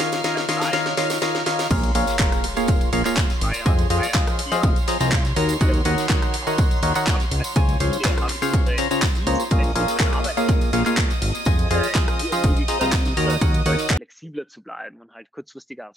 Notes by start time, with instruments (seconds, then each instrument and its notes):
Already playing: violin section F5 F6
0.00 analog synth bass C#2, synth stab D#3 F4 A#4 C#5 D#5 F5, snare, open hi-hat, ride
0.12 snare, closed hi-hat, tambourine
0.24 synth stab D#3 F4 A#4 C#5 D#5 F5, snare, closed hi-hat, ride, tambourine
0.37 snare, closed hi-hat, tambourine
0.49 synth stab D#3 F4 A#4 C#5 D#5 F5, snare, open hi-hat, ride
0.62 snare, closed hi-hat, tambourine
0.73 synth stab D#3 F4 A#4 C#5 D#5 F5, snare, closed hi-hat, ride, tambourine
0.86 snare, closed hi-hat, tambourine
0.97 synth stab D#3 F4 A#4 C#5 D#5 F5, snare, open hi-hat, ride
1.10 snare, closed hi-hat, ride, tambourine
1.22 synth stab D#3 F4 A#4 C#5 D#5 F5, snare, closed hi-hat, ride, tambourine
1.35 snare, closed hi-hat, tambourine
1.46 analog synth bass C#2, synth stab D#3 F4 A#4 C#5 D#5 F5, snare, open hi-hat, ride
1.59 snare, closed hi-hat, tambourine
1.71 analog synth bass A#1, synth stab A#3 F4 G#4 A#4 C#5 F5, violin section C#5 C6, kick, closed hi-hat, crash, ride, tambourine, sub drop
1.83 closed hi-hat, tambourine
1.95 analog synth bass A#1, synth stab A#3 F4 G#4 A#4 C#5 F5, open hi-hat, ride
2.07 snare, closed hi-hat, tambourine
2.19 synth stab A#3 F4 G#4 A#4 C#5 F5, kick, snare, clap, closed hi-hat, tambourine
2.32 cross-stick, closed hi-hat, tambourine
2.44 open hi-hat, ride
2.56 synth stab A#3 F4 G#4 A#4 C#5 F5, closed hi-hat, ride, tambourine
2.68 kick, closed hi-hat, ride, tambourine
2.81 closed hi-hat, tambourine
2.93 analog synth bass A#1, synth stab A#3 F4 G#4 A#4 C#5 F5, open hi-hat, ride
3.05 synth stab A#3 F4 G#4 A#4 C#5 F5, clap, closed hi-hat, tambourine
3.16 kick, snare, clap, closed hi-hat, tambourine
3.30 snare, closed hi-hat, tambourine
3.41 analog synth bass G#1, open hi-hat, ride
3.54 closed hi-hat, tambourine
3.66 analog synth bass F2, synth stab F3 F4 G#4 C5 D#5 G#5, kick, closed hi-hat, ride, tambourine
3.79 closed hi-hat, tambourine
3.90 analog synth bass F2, synth stab F3 F4 G#4 C5 D#5 F5, open hi-hat, ride
4.03 closed hi-hat, tambourine
4.14 synth stab F3 F4 G#4 C5 D#5 F5, kick, snare, clap, closed hi-hat, ride
4.27 cross-stick, closed hi-hat, tambourine
4.39 open hi-hat, ride
4.51 synth stab F3 F4 G#4 C5 D#5 F5, snare, closed hi-hat, tambourine
4.63 analog synth bass F1, kick, closed hi-hat, ride, tambourine
4.76 closed hi-hat, tambourine
4.88 synth stab F3 F4 G#4 C5 D#5 A#5, snare, open hi-hat, ride
5.00 analog synth bass C2, synth stab F3 F4 G#4 C5 D#5 A#5, snare, closed hi-hat, ride, tambourine
5.11 kick, snare, clap, closed hi-hat, ride, tambourine
5.25 snare, closed hi-hat, tambourine
5.36 analog synth bass D#2, synth stab D#3 F#4 A#4 C#5 D#5 A#5, open hi-hat, ride
5.49 closed hi-hat, tambourine
5.61 analog synth bass D#2, synth stab D#3 F#4 A#4 C#5 D#5 F#5, kick, closed hi-hat, ride, tambourine
5.74 closed hi-hat, tambourine
5.85 analog synth bass D#2, synth stab D#3 F#4 A#4 C#5 D#5 F#5, open hi-hat, ride
5.98 snare, closed hi-hat, tambourine
6.09 synth stab D#3 F#4 A#4 C#5 D#5 F#5, kick, snare, clap, closed hi-hat, ride, tambourine
6.22 cross-stick, closed hi-hat, tambourine
6.33 open hi-hat, ride
6.47 synth stab D#3 F#4 A#4 C#5 D#5 F#5, closed hi-hat, ride, tambourine
6.58 kick, closed hi-hat, ride, tambourine
6.71 closed hi-hat, tambourine
6.83 analog synth bass D#2, synth stab D#3 F#4 A#4 C#5 D#5 F#5, open hi-hat, ride
6.95 synth stab D#3 F#4 A#4 C#5 D#5 F#5, clap, closed hi-hat, tambourine
7.07 kick, snare, clap, closed hi-hat, ride, tambourine
7.20 snare, closed hi-hat, tambourine
7.31 analog synth bass C#2, open hi-hat, ride
7.44 closed hi-hat, tambourine
7.56 analog synth bass C#2, synth stab C#3 F4 G#4 C5 C#5 G#5, kick, closed hi-hat, ride, tambourine
7.69 closed hi-hat, tambourine
7.80 analog synth bass C#2, synth stab C#3 F4 G#4 C5 C#5 F5, open hi-hat, ride
7.93 closed hi-hat, tambourine
8.04 synth stab C#3 F4 G#4 C5 C#5 F5, kick, snare, clap, closed hi-hat, ride, tambourine
8.18 cross-stick, closed hi-hat, tambourine
8.29 clap, open hi-hat, ride
8.42 synth stab C#3 F4 G#4 C5 C#5 F5, snare, closed hi-hat, tambourine
8.54 kick, closed hi-hat, ride
8.66 closed hi-hat, tambourine
8.78 synth stab C#3 F4 G#4 C5 C#5 A#5, snare, open hi-hat, ride
8.91 synth stab C#3 F4 G#4 C5 C#5 A#5, closed hi-hat, ride, tambourine
9.02 kick, snare, clap, closed hi-hat, ride, tambourine
9.15 snare, closed hi-hat, tambourine
9.27 analog synth bass C#2, synth stab A#3 F4 G#4 C5 C#5 A#5, open hi-hat, ride
9.40 closed hi-hat, tambourine
9.51 analog synth bass A#1, synth stab A#3 F4 G#4 A#4 C#5 F5, violin section D#5 D#6, kick, closed hi-hat, ride, tambourine
9.63 closed hi-hat, tambourine
9.75 analog synth bass A#1, synth stab A#3 F4 G#4 A#4 C#5 F5, open hi-hat, ride
9.88 snare, closed hi-hat, tambourine
9.99 synth stab A#3 F4 G#4 A#4 C#5 F5, kick, snare, clap, closed hi-hat, ride, tambourine
10.13 cross-stick, closed hi-hat, tambourine
10.24 open hi-hat, ride
10.37 synth stab A#3 F4 G#4 A#4 C#5 F5, closed hi-hat, ride, tambourine
10.48 kick, closed hi-hat, ride, tambourine
10.61 closed hi-hat, tambourine
10.73 analog synth bass A#1, synth stab A#3 F4 G#4 A#4 C#5 F5, open hi-hat, ride
10.86 synth stab A#3 F4 G#4 A#4 C#5 F5, clap, closed hi-hat, tambourine
10.97 kick, snare, clap, closed hi-hat, ride, tambourine
11.10 snare, closed hi-hat, tambourine
11.22 analog synth bass G#1, open hi-hat, ride
11.35 closed hi-hat, tambourine
11.45 analog synth bass F2, synth stab F3 F4 G#4 C5 D#5 G#5, kick, closed hi-hat, ride, tambourine
11.59 closed hi-hat, tambourine
11.71 analog synth bass F2, synth stab F3 F4 G#4 C5 D#5 F5, open hi-hat, ride
11.83 closed hi-hat, tambourine
11.94 synth stab F3 F4 G#4 C5 D#5 F5, kick, snare, clap, closed hi-hat, ride, tambourine
12.08 cross-stick, closed hi-hat, tambourine
12.19 open hi-hat, ride
12.32 synth stab F3 F4 G#4 C5 D#5 F5, snare, closed hi-hat, tambourine
12.43 analog synth bass F1, kick, closed hi-hat, ride, tambourine
12.56 closed hi-hat, tambourine
12.68 synth stab F3 F4 G#4 C5 D#5 A#5, snare, open hi-hat, ride
12.81 analog synth bass C2, synth stab F3 F4 G#4 C5 D#5 A#5, snare, closed hi-hat, ride, tambourine
12.92 kick, snare, clap, closed hi-hat, ride, tambourine
13.05 snare, closed hi-hat, tambourine
13.17 analog synth bass D#2, synth stab D#3 F#4 A#4 C#5 D#5 A#5, open hi-hat, ride
13.30 closed hi-hat, tambourine
13.41 analog synth bass D#2, synth stab D#3 F#4 A#4 C#5 D#5 F#5, kick, closed hi-hat, ride, tambourine
13.54 closed hi-hat, tambourine
13.66 analog synth bass D#2, synth stab D#3 F#4 A#4 C#5 D#5 F#5, open hi-hat, ride
13.79 snare, closed hi-hat, tambourine
13.90 synth stab D#3 F#4 A#4 C#5 D#5 F#5, kick, snare, clap, closed hi-hat, ride